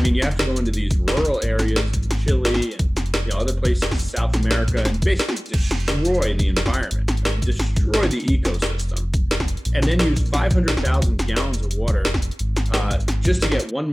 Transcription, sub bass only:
X:1
M:4/4
L:1/16
Q:"Swing 16ths" 1/4=175
K:Bbmix
V:1 name="Sub bass" clef=bass
F,,,12- F,,,3 z | A,,,12- A,,,2 z2 | F,,,12- F,,,3 z | B,,,8 E,,,2 G,,,2 z4 |
F,,,12- F,,,3 z | A,,,12- A,,,2 z2 | F,,,12- F,,,3 z | B,,,12- B,,, F,,, D,,2 |
F,,,12- F,,,3 z | A,,,12- A,,,2 z2 |]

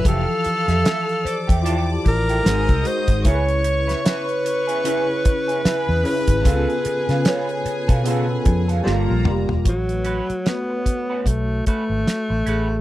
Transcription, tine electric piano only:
X:1
M:4/4
L:1/16
Q:"Swing 16ths" 1/4=75
K:A
V:1 name="Tine electric piano"
[E,=F,=GA]6- [E,F,GA] z [E=FGa]4 [^G,^D^F^B]2 [G,DF_B]2 | [C,CE_B=B]6- [C,CE_B=B] z [C,CEB]6 [C,CEB]2 | [C,B,^EA]6- [C,B,EA] z [C,B,EA]4 [=G,_B,=F=G]2 [G,FG_B]2 | [A,FBc]4 [A,FBc]6- [A,FBc] z4 z |]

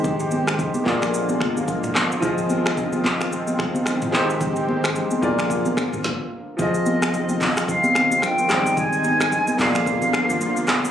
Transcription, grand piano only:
X:1
M:4/4
L:1/8
Q:"Swing 16ths" 1/4=110
K:Fdor
V:1 name="Grand piano"
[A,EGc]3 [B,FAd]4- [B,FAd] | [F,FAe]6- [F,FAe] [A,EGc]- | [A,EGc]3 [B,FAd]3 z2 | [F,FAe]6- [F,FAe] [G,A,Ec]- |
[G,A,Ec]3 [B,FAd]4- [B,FAd] |]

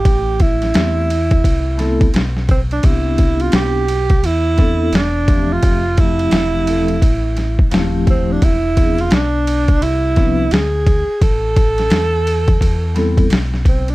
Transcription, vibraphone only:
X:1
M:4/4
L:1/8
Q:"Swing 16ths" 1/4=86
K:Am
V:1 name="Vibraphone"
z2 [A,B,CEG] z2 [A,B,CEA] z2 | [B,CDEG]3 z2 [B,CDEA] z [F,A,CGe] | z [F,A,CEG]2 [F,A,CEA] z2 [F,A,CEG]2 | z [F,B,CD^G] z3 [F,B,CDB] z2 |
z4 z [G,B,CEA] z2 |]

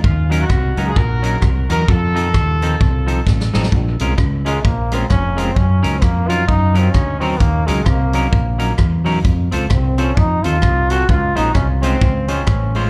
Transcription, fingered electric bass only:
X:1
M:4/4
L:1/8
Q:"Swing" 1/4=130
K:Bbm
V:1 name="Fingered electric bass" clef=bass
E,,2 C,, D,, B,,,2 C,, =E,, | F,,2 E,,2 C,,2 =A,,, A,,, | B,,, C,, D,,2 B,,,2 F,,,2 | G,, D,, F,,2 G,,2 =D,,2 |
E,, D,, C,,2 B,,,2 =E,,2 | F,, D,, C,,2 F,, E,, C,,2 | D,, B,,, C,,2 D,,2 =A,,,2 |]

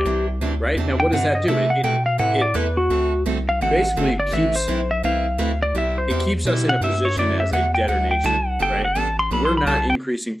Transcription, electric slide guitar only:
X:1
M:4/4
L:1/8
Q:"Swing" 1/4=169
K:Dmix
V:1 name="Electric slide guitar"
G z4 g f _e | e f g =f ^f d B F- | F2 z =f ^f3 d | e c2 e =f3 d |
e c2 z2 f e ^c | d e f g f g a f | g f a c' (3b c' b a g |]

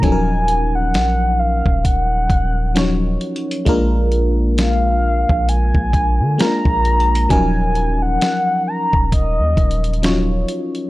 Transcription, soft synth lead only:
X:1
M:4/4
L:1/16
Q:"Swing 16ths" 1/4=66
K:Ebm
V:1 name="Soft synth lead"
a3 g3 f2 g6 z2 | z4 f4 a4 b4 | a3 g3 b2 e6 z2 |]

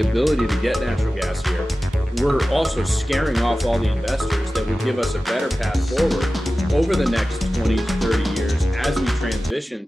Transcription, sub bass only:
X:1
M:4/4
L:1/8
Q:1/4=126
K:Ebm
V:1 name="Sub bass" clef=bass
z G,,, z _F,,, z G,,, z G,,, | z G,,, z _F,,, z G,,, z G,,, | z G,,, z _F,,, z G,,, z G,,, | z E,,, z D,, z E,,, z E,,, |
z E,,, z D,, z E,,, z E,,, |]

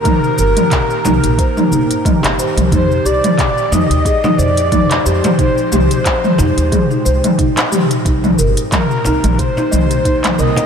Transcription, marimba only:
X:1
M:4/4
L:1/16
Q:"Swing 16ths" 1/4=90
K:Fdor
V:1 name="Marimba"
E2 B4 E z c E E z e G c z | E2 G4 E z A E c2 E z G2 | E2 G4 E z A E c2 E z G2 | E2 B4 E z c E e2 E z B2 |]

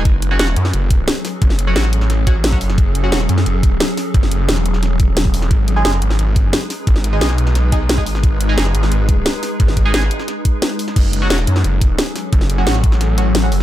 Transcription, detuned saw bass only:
X:1
M:4/4
L:1/8
Q:1/4=176
K:F#dor
V:1 name="Detuned saw bass" clef=bass
F,,,2 E,,, F,, F,,,2 z2 | F,,,2 A,,,4- A,,, F,,, | F,,,2 E,,, F,, F,,,2 z2 | F,,,2 E,,,6 |
G,,,2 F,,, G,,, G,,,2 z2 | G,,,2 B,,,4- B,,, G,,, | G,,,2 F,,, G,,, G,,,2 z2 | G,,,2 G,,, z4 z |
F,,,2 E,,, F,, F,,,2 z2 | F,,,2 A,,,4- A,,, F,,, |]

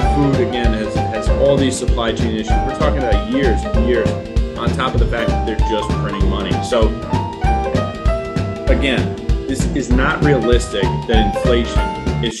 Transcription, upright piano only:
X:1
M:4/4
L:1/8
Q:"Swing" 1/4=194
K:Cmix
V:1 name="Upright piano"
[^fg] _e c [fg] e c g e | c c4 z3 | [^fg] _e c [fg] e c g e | c c4 z3 |
z [_d=d] g2 a c' d' c'- | c' z g _e3 [ab]2 | [^fg] c [d_e]2 =e4- | e2 z6 |
z2 g _e3 [ab]2 | [^fg] c [d_e]2 [A=f]4 |]
V:2 name="Upright piano"
[E,B,D]8 | [E,B,D]3 z4 z | [G,A,_E]3 z4 z | z [E,B,D] z3 [E,B,D] z2 |
z [G,A,_E]4- [G,A,E] [G,A,E] z | z [E,B,D] z3 [E,B,D] z2 | [E,B,d]8 | [E,B,D]3 z4 z |
[F,A,=B,]3 z4 z | z3 [G,A,_E]3 z2 |]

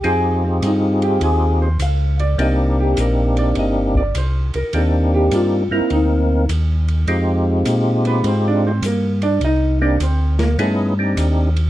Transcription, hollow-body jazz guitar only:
X:1
M:4/4
L:1/8
Q:"Swing" 1/4=102
K:Cm
V:1 name="Hollow-body jazz guitar"
A C E G A c f d | e G B d e d c B | =A G F =E _E2 z2 | z3 [=B,=B] (3[Cc] [Dd] [Cc] [_B,_B] [Dd] |
[Ee] [Dd] [Cc] [B,B] [=A,=A]3 z |]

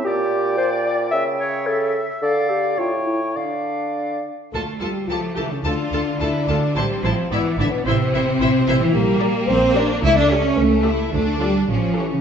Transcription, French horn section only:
X:1
M:2/4
L:1/16
Q:1/4=109
K:Dm
V:1 name="French horn section"
z8 | z8 | z8 | z8 |
A2 G2 F2 E ^C | D8 | G2 F2 E2 D =B, | C6- C E |
G4 c2 d2 | e d ^c2 A4 | A2 G2 F2 E ^C |]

